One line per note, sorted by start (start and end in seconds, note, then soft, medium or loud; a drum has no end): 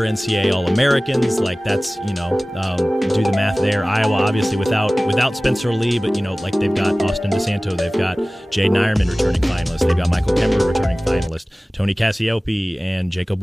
0.00 1.46 F4 medium
0.00 1.46 A#4 medium
0.00 1.45 G5 medium
0.00 7.85 G5 medium
0.20 closed hi-hat soft
0.29 open hi-hat medium
0.44 0.52 A#3 medium
0.44 0.52 F4 medium
0.44 0.52 G4 medium
0.44 0.52 A4 loud
0.44 snare soft
0.52 closed hi-hat medium
0.67 0.72 A#3 medium
0.67 0.72 F4 medium
0.67 0.72 G4 medium
0.67 0.72 A4 medium
0.67 snare medium
0.76 open hi-hat medium
0.91 0.96 A#3 medium
0.91 0.96 F4 medium
0.91 0.96 G4 medium
0.91 0.96 A4 loud
0.91 closed hi-hat medium
1.14 1.34 A#3 medium
1.14 1.34 F4 medium
1.14 1.34 G4 medium
1.14 1.34 A4 loud
1.14 closed hi-hat soft
1.22 snare medium
1.22 open hi-hat medium
1.38 1.42 A#3 medium
1.38 1.42 F4 medium
1.38 1.43 G4 medium
1.38 1.43 A4 loud
1.38 closed hi-hat medium
1.46 5.97 C4 medium
1.46 8.02 G5 medium
1.46 closed hi-hat medium
1.68 1.78 C4 medium
1.68 1.78 G4 medium
1.68 5.21 A4 medium
1.68 1.78 A4 medium
1.68 1.78 B4 medium
1.68 open hi-hat medium
1.76 5.21 B4 medium
1.84 closed hi-hat medium
2.08 closed hi-hat soft
2.16 open hi-hat medium
2.31 2.39 C4 medium
2.31 2.39 G4 medium
2.31 2.39 A4 medium
2.31 2.39 B4 loud
2.40 closed hi-hat medium
2.63 open hi-hat medium
2.78 3.08 C4 medium
2.78 3.08 G4 medium
2.78 3.08 A4 medium
2.78 3.08 B4 medium
2.78 closed hi-hat medium
3.02 snare medium
3.02 closed hi-hat soft
3.10 3.19 C4 medium
3.10 3.19 G4 medium
3.10 3.19 A4 medium
3.10 3.19 B4 medium
3.10 open hi-hat loud
3.25 3.30 C4 medium
3.25 3.30 G4 medium
3.25 3.30 A4 medium
3.25 3.30 B4 loud
3.25 3.32 G5 medium
3.25 closed hi-hat medium
3.33 3.50 E5 medium
3.33 closed hi-hat medium
3.57 3.66 C4 medium
3.57 3.66 G4 medium
3.57 3.66 A4 medium
3.57 3.66 B4 loud
3.57 open hi-hat medium
3.72 closed hi-hat medium
3.95 closed hi-hat soft
4.03 4.42 A5 medium
4.03 open hi-hat loud
4.19 4.27 C4 medium
4.19 4.27 G4 medium
4.19 4.27 A4 medium
4.19 4.27 B4 loud
4.19 snare soft
4.27 closed hi-hat medium
4.42 4.47 C4 medium
4.42 4.47 G4 medium
4.42 4.47 A4 medium
4.42 4.47 B4 medium
4.42 snare medium
4.50 open hi-hat loud
4.66 4.71 C4 medium
4.66 4.71 G4 medium
4.66 4.71 A4 medium
4.66 4.71 B4 loud
4.66 closed hi-hat medium
4.89 5.09 C4 medium
4.89 5.09 G4 medium
4.89 5.09 A4 medium
4.89 5.09 B4 loud
4.89 closed hi-hat medium
4.97 5.27 G5 loud
4.97 snare medium
4.97 open hi-hat medium
5.12 5.18 C4 medium
5.12 5.18 G4 medium
5.12 5.18 A4 medium
5.12 5.18 B4 loud
5.12 closed hi-hat medium
5.21 7.08 D#4 medium
5.21 closed hi-hat medium
5.36 7.08 G#4 medium
5.36 8.02 F5 medium
5.44 5.53 G#3 medium
5.44 5.53 D#4 medium
5.44 5.53 F4 medium
5.44 5.53 G4 medium
5.44 open hi-hat loud
5.59 closed hi-hat medium
5.83 closed hi-hat soft
5.91 open hi-hat loud
6.06 6.14 G#3 medium
6.06 6.14 D#4 medium
6.06 6.14 F4 medium
6.06 6.14 G4 medium
6.15 closed hi-hat medium
6.38 open hi-hat loud
6.53 6.83 G#3 medium
6.53 6.83 D#4 medium
6.53 6.83 F4 medium
6.53 6.83 G4 loud
6.53 closed hi-hat medium
6.77 snare medium
6.77 closed hi-hat medium
6.85 6.94 G#3 medium
6.85 6.94 D#4 medium
6.85 6.94 F4 medium
6.85 6.94 G4 loud
6.85 open hi-hat loud
7.00 7.05 G#3 medium
7.00 7.05 D#4 medium
7.00 7.05 F4 medium
7.00 7.05 G4 loud
7.00 7.07 D#5 medium
7.00 closed hi-hat medium
7.08 7.25 D5 medium
7.08 closed hi-hat medium
7.32 7.41 A#3 medium
7.32 7.41 F4 medium
7.32 7.41 G4 medium
7.32 7.41 A4 loud
7.32 7.48 F5 medium
7.32 open hi-hat loud
7.47 closed hi-hat medium
7.70 closed hi-hat soft
7.79 7.95 D5 medium
7.79 open hi-hat loud
7.94 8.02 A#3 medium
7.94 8.02 F4 medium
7.94 8.02 G4 medium
7.94 8.02 A4 loud
7.94 snare soft
7.94 closed hi-hat soft
8.17 8.22 A#3 medium
8.17 8.22 F4 medium
8.17 8.22 G4 medium
8.17 8.22 A4 medium
8.64 8.71 A#3 medium
8.64 8.71 F4 medium
8.64 8.71 G4 medium
8.64 8.71 A4 loud
8.72 8.81 A#3 medium
8.72 8.81 F4 medium
8.72 8.81 G4 medium
8.72 8.81 A#4 medium
8.96 9.63 A1 loud
8.96 11.27 C4 medium
8.96 11.27 G5 medium
8.96 kick loud
8.96 crash loud
8.96 cabasa soft
9.11 closed hi-hat soft
9.19 9.28 C4 medium
9.19 9.28 G4 medium
9.19 9.28 A4 medium
9.19 9.28 B4 medium
9.19 open hi-hat loud
9.19 cabasa medium
9.25 11.27 B4 medium
9.34 kick loud
9.34 closed hi-hat medium
9.34 cabasa soft
9.43 11.27 G5 medium
9.43 snare loud
9.43 cabasa soft
9.58 closed hi-hat medium
9.58 cabasa soft
9.66 9.78 E1 loud
9.66 open hi-hat loud
9.66 cabasa medium
9.81 10.23 E2 medium
9.81 9.89 C4 medium
9.81 9.89 G4 medium
9.81 9.89 A4 medium
9.81 9.89 B4 loud
9.81 snare soft
9.81 closed hi-hat medium
9.81 cabasa soft
9.90 cabasa soft
9.90 high woodblock medium
10.05 closed hi-hat medium
10.13 kick loud
10.13 open hi-hat loud
10.13 cabasa medium
10.28 10.57 A1 medium
10.28 10.58 C4 loud
10.28 10.58 G4 medium
10.28 10.58 A4 medium
10.28 10.58 B4 loud
10.28 closed hi-hat medium
10.28 cabasa soft
10.36 snare loud
10.36 cabasa soft
10.52 snare medium
10.52 closed hi-hat soft
10.60 10.80 E1 medium
10.60 10.69 C4 medium
10.60 10.69 G4 medium
10.60 10.69 A4 medium
10.60 10.69 B4 loud
10.60 open hi-hat loud
10.60 cabasa medium
10.75 10.80 C4 loud
10.75 10.80 G4 medium
10.75 10.80 A4 medium
10.75 10.80 B4 loud
10.75 10.82 G5 medium
10.75 closed hi-hat medium
10.75 cabasa soft
10.83 11.27 A1 medium
10.83 11.00 E5 medium
10.83 kick loud
10.83 cabasa soft
10.99 closed hi-hat soft
11.07 11.16 C4 medium
11.07 11.16 G4 medium
11.07 11.16 A4 medium
11.07 11.16 B4 loud
11.07 open hi-hat loud
11.07 cabasa medium
11.22 closed hi-hat medium
11.22 cabasa soft